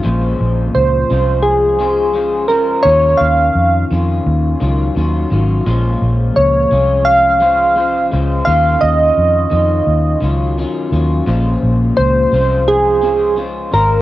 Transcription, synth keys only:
\new Staff \with { instrumentName = "Synth keys" } { \time 4/4 \key bes \minor \tempo 4 = 86 r4 c''4 aes'4. bes'8 | des''8 f''4 r2 r8 | r4 des''4 f''4. r8 | f''8 ees''2 r4. |
r4 c''4 aes'4 r8 bes'8 | }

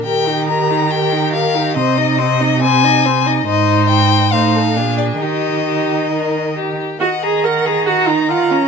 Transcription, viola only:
\new Staff \with { instrumentName = "Viola" } { \time 4/4 \key ees \major \tempo 4 = 139 g'8 ees'8 g'8 ees'8 g'8 ees'8 g'8 ees'8 | c'8 ees'8 c'8 ees'8 c'8 ees'8 c'8 ees'8 | ees'2 ees'4 d'4 | ees'2.~ ees'8 r8 |
\key ees \minor ges'8 aes'8 bes'8 aes'8 ges'8 ees'8 f'8 des'8 | }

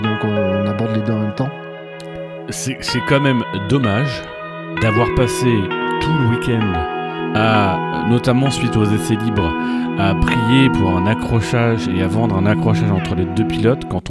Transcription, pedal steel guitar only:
\new Staff \with { instrumentName = "Pedal steel guitar" } { \time 3/4 \key e \major \tempo 4 = 64 gis'2~ gis'8 r8 | b'4 dis''4 cis''8 b'8 | ais'4 gis'4 b'8. r16 | gis'4 b'4 ais'8 b'8~ |
b'2 r4 | }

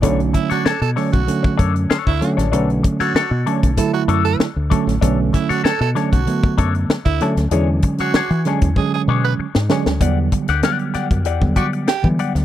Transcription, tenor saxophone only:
\new Staff \with { instrumentName = "Tenor saxophone" } { \time 4/4 \key b \minor \tempo 4 = 96 r8 e'16 fis'16 a'16 a'16 r16 fis'8. r8. e'8 r16 | r8. fis'8. r8 a'16 fis'16 r16 a'16 r4 | r8 e'16 fis'16 a'16 a'16 r16 fis'8. r8. e'8 r16 | r8. fis'8. r8 gis'16 gis'16 r16 b'16 r4 |
r2 r8 fis'16 r16 g'8 r8 | }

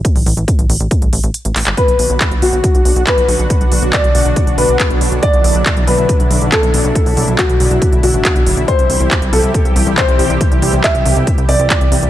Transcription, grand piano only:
\new Staff \with { instrumentName = "Grand piano" } { \time 4/4 \key b \phrygian \tempo 4 = 139 r1 | b'4. fis'4. b'4~ | b'4 d''4. b'4. | d''4. b'4. a'4~ |
a'4 fis'4. fis'4. | c''4. a'4. c''4~ | c''4 e''4. d''4. | }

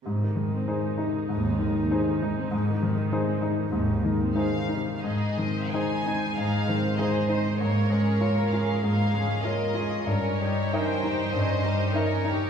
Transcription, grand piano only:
\new Staff \with { instrumentName = "Grand piano" } { \time 4/4 \key aes \major \tempo 4 = 97 aes,8 ees8 <ees' aes' c''>8 ees'8 aes,8 ees8 <ees' aes' c''>8 ees'8 | aes,8 ees8 <ees' aes' c''>8 ees'8 aes,8 ees8 <ees' aes' c''>8 ees'8 | aes,8 ees8 <ees' aes' c''>8 ees'8 aes,8 ees8 <ees' aes' c''>8 ees'8 | aes,8 aes8 <f' bes' des''>8 f'8 aes,8 aes8 <f' bes' des''>8 f'8 |
g,8 g8 <ees' bes' ees''>8 ees'8 g,8 g8 <ees' bes' ees''>8 ees'8 | }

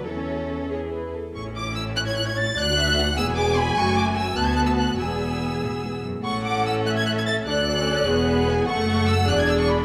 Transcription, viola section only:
\new Staff \with { instrumentName = "Viola section" } { \time 6/8 \key a \major \tempo 4. = 98 << { a'4. gis'4 r8 | e'2. | fis'4. gis'4. | fis'4. fis'4. |
gis'2~ gis'8 r8 | a'2. | a'4. gis'4. | a'4. gis'4. | } \\ { e4. e4 r8 | cis'2. | d'4. b4. | a4. b4. |
b2~ b8 r8 | cis'2. | d'8. cis'8. b4. | a4. d'4. | } >> }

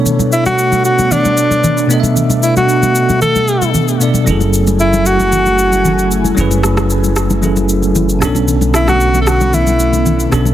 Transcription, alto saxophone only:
\new Staff \with { instrumentName = "Alto saxophone" } { \time 4/4 \key b \dorian \tempo 4 = 114 r8 e'16 fis'8. fis'8 d'4. r8 | r8 e'16 fis'4~ fis'16 a'4 r4 | r4 e'8 fis'2 r8 | r1 |
r8 e'16 fis'8~ fis'32 a'32 fis'8 e'4. r8 | }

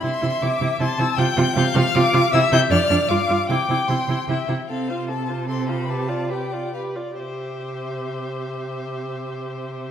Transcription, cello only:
\new Staff \with { instrumentName = "Cello" } { \clef bass \time 3/4 \key c \major \tempo 4 = 151 c8 c8 c8 c8 c8 c8 | c8 c8 c8 c8 c8 c8 | c8 c8 f,8 f,8 g,8 g,8 | c8 c8 c8 c8 c8 c8 |
c2.~ | c2~ c8 r8 | c2.~ | c2. | }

